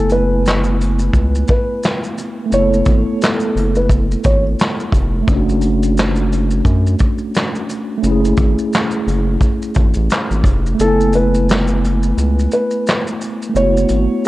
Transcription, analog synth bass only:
0.00 1.10 F#1 loud
1.14 1.44 C#2 medium
2.52 2.83 F#1 medium
2.86 3.04 G#1 medium
3.56 4.16 F#1 medium
4.25 4.55 G#1 medium
4.93 5.23 F1 loud
5.28 6.62 F#1 loud
6.65 6.96 F#2 loud
8.03 8.34 F#1 medium
8.38 8.56 G#1 loud
9.07 9.37 F#1 loud
9.76 9.94 G#1 medium
9.96 10.09 A1 medium
10.31 10.43 G#1 medium
10.44 10.75 F1 medium
10.80 12.13 F#1 loud
12.17 12.48 C#2 medium
13.55 13.86 F#1 medium
13.90 14.08 G#1 loud

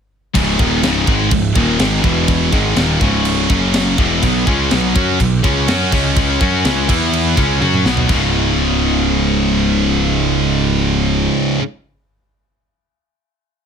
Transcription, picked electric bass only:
0.35 0.58 C#1 loud
0.59 0.82 D#1 medium
0.84 1.06 C#1 medium
1.07 1.30 G#1 medium
1.32 1.54 C#1 medium
1.55 1.78 D#1 loud
1.80 2.03 G#1 loud
2.04 2.49 E1 loud
2.53 2.75 G#1 loud
2.77 2.99 D#1 loud
3.01 3.46 C#1 loud
3.50 3.95 F#1 loud
3.98 4.21 E1 loud
4.23 4.45 B1 medium
4.47 4.69 C#2 loud
4.72 4.94 B1 loud
4.96 5.18 F#2 medium
5.20 5.42 B1 medium
5.44 5.66 C#2 medium
5.69 5.91 F#2 loud
5.93 6.37 C#2 medium
6.41 6.63 F#2 medium
6.65 6.87 C#2 medium
6.89 7.34 E2 medium
7.37 7.60 C#2 loud
7.61 7.84 F#2 loud
7.85 8.08 B1 loud
8.10 11.28 C#1 loud

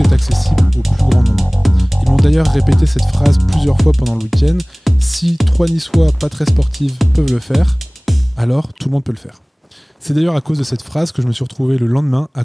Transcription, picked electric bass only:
0.05 0.13 F#2 medium
0.31 0.40 F#1 loud
0.45 0.59 F#1 medium
0.58 0.67 F#2 medium
0.84 0.94 F#1 medium
0.99 1.07 F#1 medium
1.12 1.40 F#2 medium
1.38 1.47 F#1 loud
1.52 1.61 F#1 medium
1.65 1.83 F#2 medium
1.91 2.01 F#1 medium
2.06 2.14 F#1 loud
2.19 2.28 F#2 medium
2.45 2.54 F#1 medium
2.59 2.74 F#1 medium
2.72 2.81 F#2 medium
2.98 3.08 F#1 medium
3.13 3.21 F#1 medium
3.26 3.54 F#2 medium
3.52 3.61 F#1 loud
3.67 3.75 F#1 medium

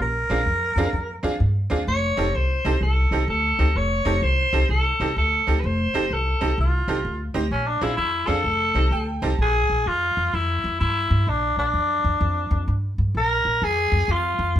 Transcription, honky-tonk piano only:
0.30 0.38 C4 medium
0.30 0.38 D4 medium
0.30 0.38 F4 medium
0.30 0.38 G#4 medium
0.77 0.85 C4 medium
0.77 0.86 D4 medium
0.77 0.85 F4 medium
0.77 0.86 G#4 medium
1.23 1.31 C4 medium
1.23 1.32 D4 medium
1.23 1.32 F4 medium
1.23 1.32 G#4 medium
1.70 1.78 C4 medium
1.70 1.79 D4 medium
1.70 1.79 F4 medium
1.70 1.79 G#4 medium
2.17 2.26 C4 medium
2.17 2.26 D#4 medium
2.17 2.26 G4 medium
2.17 2.26 A4 medium
2.65 2.73 C4 medium
2.65 2.73 D#4 medium
2.65 2.74 G4 medium
2.65 2.74 A4 medium
3.12 3.20 C4 medium
3.12 3.20 D#4 medium
3.12 3.20 G4 medium
3.12 3.21 A4 medium
3.59 3.67 C4 medium
3.59 3.67 D#4 soft
3.59 3.67 G4 medium
3.59 3.67 A4 medium
4.05 4.14 C4 medium
4.05 4.14 D#4 medium
4.05 4.14 G4 medium
4.05 4.14 A4 medium
4.53 4.61 C4 medium
4.53 4.61 D#4 medium
4.53 4.61 G4 medium
4.53 4.62 A4 medium
5.00 5.08 C4 medium
5.00 5.08 D#4 medium
5.00 5.09 G4 medium
5.00 5.09 A4 medium
5.47 5.55 C4 medium
5.47 5.55 D#4 medium
5.47 5.56 G4 medium
5.47 5.56 A4 medium
5.94 6.02 C4 medium
5.94 6.02 D#4 medium
5.94 6.02 G4 medium
5.94 6.03 A4 medium
6.41 6.49 C4 medium
6.41 6.49 D#4 medium
6.41 6.49 G4 medium
6.41 6.50 A4 medium
6.88 6.96 C4 medium
6.88 6.96 D#4 medium
6.88 6.96 G4 medium
6.88 6.97 A4 medium
7.34 7.43 C4 medium
7.34 7.43 D#4 medium
7.34 7.43 G4 medium
7.34 7.43 C5 medium
7.81 7.90 C4 medium
7.81 7.90 D4 medium
7.81 7.90 F4 medium
7.81 7.90 G#4 medium
8.27 8.36 C4 medium
8.27 8.37 D4 medium
8.27 8.37 F4 medium
8.27 8.37 G#4 medium
8.75 8.84 C4 medium
8.75 8.84 D#4 medium
8.75 8.84 G4 medium
8.75 8.84 A4 medium
8.92 9.20 G5 medium
9.22 9.31 C4 medium
9.22 9.31 D#4 medium
9.22 9.31 G4 medium
9.22 9.31 A4 medium
9.22 9.38 A5 medium

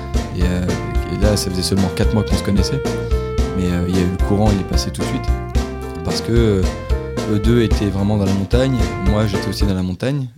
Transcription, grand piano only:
0.14 0.28 D4 medium
0.14 0.28 F4 medium
0.14 0.28 A4 medium
0.41 0.55 D4 medium
0.41 0.55 F4 medium
0.41 0.55 A4 medium
0.68 0.82 D4 medium
0.68 0.82 F4 medium
0.68 0.82 A4 loud
0.95 1.09 D4 medium
0.95 1.09 F4 medium
0.95 1.09 G4 medium
1.22 1.99 C3 medium
1.22 1.36 C4 medium
1.22 1.36 E4 medium
1.22 1.36 G4 medium
1.49 1.63 C4 medium
1.49 1.63 E4 medium
1.49 1.63 G4 medium
1.77 1.90 C4 medium
1.77 1.90 E4 medium
1.77 1.91 G4 medium
2.04 2.17 C4 medium
2.04 2.17 E4 medium
2.04 2.17 A4 medium
2.31 2.44 D#4 medium
2.31 2.44 F4 medium
2.31 2.45 A4 medium
2.57 2.71 D#4 medium
2.57 2.71 F4 medium
2.57 2.72 A4 loud
2.85 2.98 D#4 medium
2.85 2.98 F4 medium
2.85 2.99 A4 loud
3.11 3.25 D#4 medium
3.11 3.25 F4 medium
3.11 3.25 A4 medium
3.39 4.16 C3 medium
3.39 3.52 C4 medium
3.39 3.53 E4 medium
3.39 3.53 G4 medium
3.65 3.79 C4 medium
3.65 3.79 E4 medium
3.65 3.80 G4 medium
3.93 4.07 C4 medium
3.93 4.07 E4 medium
3.93 4.07 G4 medium
4.20 4.34 C4 medium
4.20 4.34 E4 medium
4.20 4.34 G4 medium
4.47 4.61 D4 medium
4.47 4.61 F4 medium
4.47 4.61 A4 medium
4.73 4.87 D4 medium
4.73 4.87 F4 medium
4.73 4.88 C5 loud
5.00 5.14 D4 medium
5.00 5.14 F4 medium
5.00 5.14 A4 medium
5.27 5.41 D4 medium
5.27 5.41 F4 medium
5.27 5.42 G4 medium
5.55 6.32 C3 medium
5.55 5.69 C4 medium
5.55 5.69 E4 medium
5.55 5.69 G4 medium
5.82 5.96 C4 medium
5.82 5.96 E4 medium
5.82 5.96 A4 medium
6.09 6.23 C4 medium
6.09 6.23 E4 medium
6.09 6.23 G4 medium
6.36 6.50 C4 medium
6.36 6.50 E4 medium
6.36 6.50 G4 medium
6.63 6.77 D#4 medium
6.63 6.77 F4 medium
6.63 6.77 A4 medium
6.90 7.04 D#4 medium
6.90 7.04 F4 medium
6.90 7.04 A4 loud
7.16 7.31 D#4 medium
7.16 7.31 F4 medium
7.16 7.31 C5 loud
7.44 7.58 D#4 medium
7.44 7.58 F4 medium
7.44 7.58 A4 medium
7.70 8.48 C3 medium
7.70 7.85 C4 medium
7.70 7.85 E4 medium
7.70 7.85 G4 medium
7.97 8.12 C4 medium
7.97 8.12 E4 medium
7.97 8.12 A#4 medium
8.24 8.39 C4 medium
8.24 8.39 E4 medium
8.24 8.39 A#4 medium
8.52 8.66 C4 medium
8.52 8.66 E4 medium
8.52 8.66 G4 medium
8.79 8.93 D4 medium
8.79 8.94 F4 medium
8.79 8.94 A4 medium
9.06 9.20 D4 medium
9.06 9.20 F4 medium
9.06 9.21 A4 loud
9.34 9.48 D4 loud
9.34 9.48 F4 loud
9.34 9.48 A4 loud
9.61 9.74 D4 medium
9.61 9.74 F4 medium
9.61 9.74 A4 loud

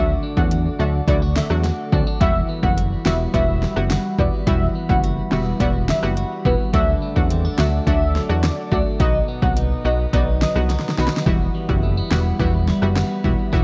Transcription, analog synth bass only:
0.00 0.16 D2 loud
0.37 0.69 E2 medium
0.79 1.01 D2 medium
1.07 1.40 D2 loud
1.50 1.72 E2 medium
1.92 2.03 D2 medium
2.21 2.42 E1 loud
2.63 2.96 F#1 medium
3.06 3.27 E1 medium
3.34 3.66 E1 loud
3.77 3.98 F#1 medium
4.19 4.30 E1 medium
4.47 4.69 E1 loud
4.90 5.22 F#1 loud
5.32 5.54 E1 medium
5.60 5.92 E1 loud
6.03 6.24 F#1 medium
6.45 6.56 E1 medium
6.74 6.95 D2 loud
7.16 7.48 E2 medium
7.58 7.80 D2 loud
7.87 8.19 D2 loud
8.29 8.51 E2 medium
8.72 8.82 D2 loud
9.00 9.22 B1 loud
9.42 9.75 C2 medium
9.85 10.06 B1 medium
10.13 10.45 B1 loud
10.56 10.77 C2 medium
10.98 11.09 B1 medium
11.26 11.48 E1 loud
11.69 12.01 F#1 medium
12.11 12.33 E1 medium
12.40 12.72 E1 loud
12.82 13.04 F#1 medium
13.25 13.35 E1 medium
13.53 13.64 E1 loud

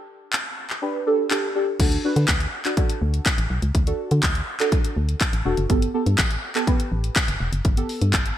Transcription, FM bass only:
1.80 1.98 D2 medium
2.16 2.26 D3 medium
2.28 2.47 D2 loud
3.02 3.20 D2 medium
3.38 3.47 A1 loud
3.50 3.60 B1 medium
3.63 3.72 C#2 medium
3.75 3.93 D2 loud
4.11 4.21 D3 loud
4.23 4.42 D2 loud
4.97 5.15 D2 medium
5.33 5.42 A1 loud
5.45 5.55 E1 loud
5.58 5.67 F#1 medium
5.70 5.88 G1 loud
6.06 6.16 G2 loud
6.19 6.37 A1 loud
6.92 7.10 A1 medium
7.28 7.38 F#1 medium
7.40 7.50 E1 loud
7.53 7.62 F#1 medium
7.65 7.84 G1 loud
8.02 8.15 G2 medium
8.14 8.32 G1 loud

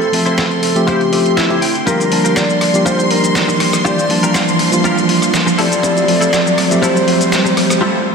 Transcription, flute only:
0.00 0.37 A4 loud
0.38 0.88 A4 loud
0.87 1.38 G4 loud
1.36 1.75 E4 medium
1.86 2.38 A#4 loud
2.36 2.87 D5 loud
2.86 3.12 C5 loud
3.11 3.58 A#4 loud
3.85 4.31 D5 loud
5.58 6.84 D5 loud
6.83 7.82 C5 loud

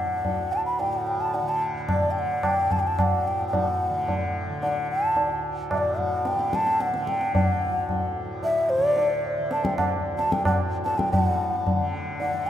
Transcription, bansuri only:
0.00 0.54 F#5 medium
0.52 0.65 A5 medium
0.66 0.81 B5 medium
0.80 0.94 G5 medium
0.93 1.08 F#5 medium
1.07 1.22 G5 medium
1.21 1.36 A5 medium
1.35 1.50 F#5 medium
1.49 1.62 A5 medium
1.90 2.12 D5 medium
2.11 2.20 G5 medium
2.19 2.47 F#5 medium
2.45 2.73 G5 medium
2.72 2.81 A5 medium
2.79 2.89 G5 medium
2.87 3.02 A5 medium
3.00 3.29 F#5 medium
3.28 3.47 G5 medium
3.48 3.56 G5 medium
3.55 4.36 F#5 medium
4.63 4.88 F#5 medium
4.91 5.41 A5 medium
5.73 5.79 E5 medium
5.78 6.00 D5 medium
5.99 6.29 F#5 medium
6.27 6.56 G5 medium
6.55 6.83 A5 medium
6.81 7.10 F#5 medium
7.08 7.35 G5 medium
7.35 7.46 G5 medium
7.46 8.12 F#5 medium
8.44 8.71 E5 loud
8.69 9.24 D5 medium
9.52 9.66 A5 medium
9.65 9.77 G5 medium
9.78 9.90 F#5 medium
10.18 10.34 A5 medium
10.33 10.46 G5 medium
10.46 10.58 F#5 medium
10.85 11.00 A5 medium
10.98 11.12 G5 medium
11.12 11.23 G5 medium
11.23 11.89 F#5 medium
12.21 12.48 F#5 medium

